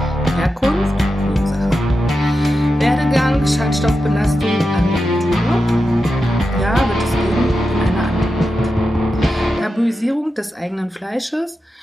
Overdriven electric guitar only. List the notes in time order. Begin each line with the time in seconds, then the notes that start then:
Already playing: D2
0.27 F2
0.45 muted overdriven electric guitar stroke
0.64 G2
1.00 G2
1.72 A#2
2.09 D3
4.42 G3
4.96 F3
5.32 A#2
6.04 C3
6.23 A#2
6.40 G2
6.75 D2 A2 D3 A3 F4
9.22 D2 A2 D3 A3 F4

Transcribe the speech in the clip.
Herkunft? Nebensache. Werdegang, Schadstoffbelastung, Anbaumethode? Ja, wird es geben in einer anderen Welt. Tabuisierung des eigenen Fleisches.